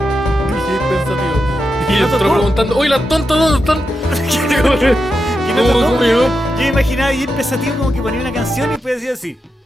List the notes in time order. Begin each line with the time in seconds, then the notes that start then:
Already playing: C2 C3 G3 G4
0.00 C4 E4
0.09 E4 G4 C5 E5, pandeiro, shaker
0.25 C2 G2, pandeiro, tamborim, shaker, surdo
0.40 G3 C4 E4, pandeiro, tamborim, shaker
0.50 E4 G4 B4 C5 E5, pandeiro, shaker
0.63 G4 C5 E5, pandeiro, shaker
0.79 C2 C3 G3 C4 E4 G4 C5 E5, pandeiro, tamborim, shaker, surdo
0.94 C2, pandeiro, shaker
1.05 G3 C4 E4 G4 B4 C5 E5, pandeiro
1.18 E4 G4 C5 E5, pandeiro, tamborim, shaker
1.34 C2 G2, pandeiro, shaker, surdo
1.48 G3 C4 E4 G4 C5 E5, pandeiro, shaker
1.59 E4 G4 A4 C5 E5, pandeiro, tamborim, shaker
1.72 G4 C5 E5, pandeiro, shaker
1.88 B1 B2 F#3 A3 D#4 A4 B4 D#5, pandeiro, tamborim, shaker, surdo
2.02 B4 D#5, pandeiro, shaker
2.13 D#4 A4 B4 D#5, pandeiro, tamborim, shaker
2.26 F#3 A3 D#4 A4 B4 D#5, pandeiro, shaker
2.42 B1 F#2, pandeiro, tamborim, shaker, surdo
2.56 F#3 A3 D#4, pandeiro, tamborim, shaker
2.67 D#4 A4 B4 D#5, pandeiro
2.80 F#3 A3 D#4 A4 B4 D#5, pandeiro, shaker
2.96 B1 B2 F#3 A3 D#4 A4 B4 D#5, pandeiro, tamborim, shaker, surdo
3.10 B1, pandeiro, shaker
3.21 D#4 A4 B4 D#5, pandeiro
3.34 F#3 A3 D#4 A4 B4 D#5, pandeiro, tamborim, shaker
3.49 D#2 F#2, pandeiro, shaker, surdo
3.64 F#3 A3 D#4 A4 B4 D#5, pandeiro, shaker
3.75 D#4 A4 B4 D#5, pandeiro, tamborim
3.88 B3 D4 G#4 A4 B4 D#5, pandeiro, shaker
4.03 E2 E3 D4 G#4 B4 E5, pandeiro, tamborim, shaker, surdo
4.17 G#4 B4 E5, pandeiro, shaker
4.29 D4 G#4 B4 E5, pandeiro, tamborim, shaker
4.41 B3 D4 G#4 B4 E5, pandeiro, shaker
4.57 E2 B2, pandeiro, tamborim, shaker, surdo
4.72 B3 D4 G#4, pandeiro, tamborim, shaker
4.83 D4 F#4 G#4 B4 E5, pandeiro, shaker, surdo
4.96 B3 D4 G#4 B4 E5, pandeiro, shaker
5.11 E2 E3 B3 D4 G#4 B4 E5, pandeiro, tamborim, shaker, surdo
5.26 E2, pandeiro, shaker
5.37 B3 D4 F#4 G#4 B4 E5, pandeiro
5.49 D4 G#4 B4 E5, pandeiro, tamborim, shaker
5.65 B1 B2, pandeiro, shaker, surdo
5.79 B3 D4 G#4 B4 E5, pandeiro, shaker
5.91 D4 E4 G#4 B4 E5, pandeiro, tamborim
6.03 G#4 B4 E5, pandeiro, shaker
6.19 A1 A2 E3 B3 C#4 A4 B4 C#5 A5, pandeiro, tamborim, shaker, surdo
6.34 B4 C#5, pandeiro, shaker
6.45 E3 B3 C#4 A4 B4 C#5 A5, pandeiro, tamborim
6.58 A4 B4 C#5 A5, pandeiro, shaker
6.73 A1, pandeiro, tamborim, shaker, surdo
6.88 E3 B3 C#4, pandeiro, tamborim, shaker
6.99 A4 B4 C#5 A5, pandeiro, shaker, surdo
7.12 B4 C#5 A5, pandeiro, shaker
7.27 A1 A2 E3 B3 C#4 A4 B4 C#5 A5, pandeiro, tamborim, shaker, surdo
7.42 A1, pandeiro, shaker
7.53 E3 B3 C#4 A4 B4 C#5 A5, pandeiro
7.66 A4 B4 C#5 A5, pandeiro, tamborim, shaker
7.82 E2 E3, pandeiro, shaker, surdo
7.96 E3 B3 C#4 B4 C#5 A5, pandeiro, shaker
8.07 A4 B4 C#5 A5, pandeiro, tamborim, shaker
8.20 B4 C#5 A5, pandeiro, shaker
8.35 A1 A2 G3 D4 E4 A4 E5 G5, pandeiro, tamborim, shaker, surdo
8.50 A4 E5 G5, pandeiro, shaker
8.61 G3 D4 E4 A4 E5 G5, pandeiro, tamborim